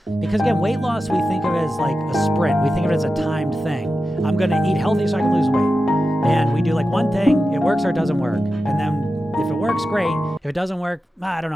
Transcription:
<<
  \new Staff \with { instrumentName = "Felt piano" } { \time 3/4 \key aes \major \tempo 4 = 87 << { r8 g''4 aes''8 c'''8 bes''8 | g''8 f''8 ees''4. r8 | r8 g''4 aes''8 c'''8 bes''8 | aes''4 des''8 ees''8 f''8. r16 |
r8 aes''4 bes''8 des'''8 c'''8 | } \\ { r2. | bes'4 bes'4. r8 | r2. | des''4. r4. |
r2. | } >> }
  \new Staff \with { instrumentName = "Felt piano" } { \clef bass \time 3/4 \key aes \major aes,8 ees8 bes8 ees'8 bes8 ees8 | aes,8 ees8 bes8 ees'8 bes8 ees8 | aes,8 ees8 aes8 c'8 aes8 ees8 | bes,8 f8 aes8 des'8 aes8 f8 |
aes,8 ees8 bes8 ees'8 bes8 ees8 | }
>>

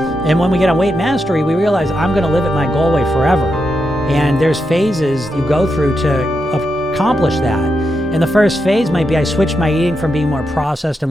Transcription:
<<
  \new Staff \with { instrumentName = "Pipe organ" } { \time 4/4 \key g \minor \tempo 4 = 68 << { g'2 bes'4 bes'4 | c''2 d''4 d''4 | g'2 a'2 | } \\ { d'2 <d' g'>2 | <ees' a'>2 <d' fis'>2 | c'2 <bes d'>4 <c' d'>4 | } >> }
  \new Staff \with { instrumentName = "Pipe organ" } { \clef bass \time 4/4 \key g \minor <bes,, bes,>4 a,4 <g,, g,>4 d,4 | <c, c>4 ees4 <d, d>4 d'4 | <ees, ees>4 g4 <d, d>4 <d, d>4 | }
>>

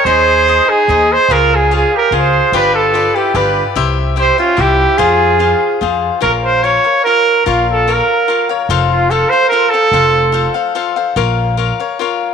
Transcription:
<<
  \new Staff \with { instrumentName = "Cavaquinho" } { \time 3/4 \key aes \major \tempo 4 = 146 <ees' aes' c'' ees''>4 <ees' aes' c'' ees''>4 <ees' aes' c'' ees''>4 | <f' aes' des'' f''>4 <f' aes' des'' f''>4 <f' aes' f''>4 | <f' g' b' d''>4 <f' g' b' d''>8 <g' b' d''>8 <f' g' b' d''>4 | <e' g' c'' e''>4 <e' g' c'' e''>8 <g' c'' e''>8 <e' g' c'' e''>4 |
<f' aes' c'' f''>4 <f' aes' c'' f''>4 <f' aes' c'' f''>4 | \key bes \minor <f' bes' des'' f''>4 <f' bes' des'' f''>8 <bes' des'' f''>8 <f' bes' des'' f''>4 | <f' bes' des'' f''>4 <f' bes' des'' f''>4 <f' bes' des'' f''>8 <bes' des'' f''>8 | <f' a' c'' f''>4 <f' a' c'' f''>8 <a' c'' f''>8 <f' a' c'' f''>8 <a' c'' f''>8 |
<f' a' c'' f''>4 <f' a' c'' f''>8 <a' c'' f''>8 <f' a' c'' f''>8 <a' c'' f''>8 | <f' bes' des'' f''>4 <f' bes' des'' f''>8 <bes' des'' f''>8 <f' bes' des'' f''>4 | }
  \new Staff \with { instrumentName = "Trumpet" } { \time 3/4 \key aes \major c''4. aes'4 c''8 | bes'8 aes'8 aes'8 bes'8 c''4 | b'8 a'4 g'8 b'8. r16 | r4 c''8 f'8 g'4 |
aes'2 r4 | \key bes \minor bes'8 c''8 des''4 bes'4 | f'8 a'8 bes'4. r8 | r8 f'8 a'8 c''8 bes'8 a'8~ |
a'4. r4. | r2. | }
  \new Staff \with { instrumentName = "Trumpet" } { \time 3/4 \key aes \major aes'4. ees'4 aes'8 | f'8 f'8 f'8 g'8 aes'4 | g'8 f'4 e'8 g'8. r16 | r4 g'8 des'8 e'4 |
f'2 r4 | \key bes \minor r2. | r2. | r2. |
r2. | r2. | }
  \new Staff \with { instrumentName = "Upright bass" } { \clef bass \time 3/4 \key aes \major ees,2 ees,4 | des,2 des,4 | g,,2 g,,4 | c,2 c,4 |
f,2 f,4 | \key bes \minor bes,,2 r4 | bes,,2 r4 | f,,2 r4 |
f,,2 r4 | bes,,2 r4 | }
>>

